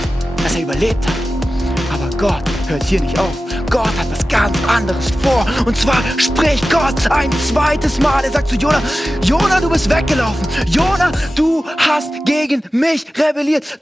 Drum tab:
CC |----------------|----------------|----------------|----------------|
HH |x-x-x-o-x-x-x-o-|x-x-x-o-x-x-x-o-|x-x-x-o-x-x-x-o-|x-x-x-o-x-x-x-o-|
SD |----o-------or--|----o-------o--r|----o-------or--|----o-------o--r|
BD |o---------o-----|o---------o--o--|o---------o-----|o-o-------o--o--|

CC |----------------|----------------|----------------|----------------|
HH |x-x-x-o-x-x-x-o-|x-x-x-o-x-x-x-o-|x-x-x-o-x-x-x-o-|x-x-x-o-x-x-x-o-|
SD |----o-------or--|----o-------o--r|----o-------or--|----or--r---o--r|
BD |o---------o-----|o---------o--o--|o---------o-----|o-o-------o--o--|

CC |x---------------|
HH |----------------|
SD |----------------|
BD |o---------------|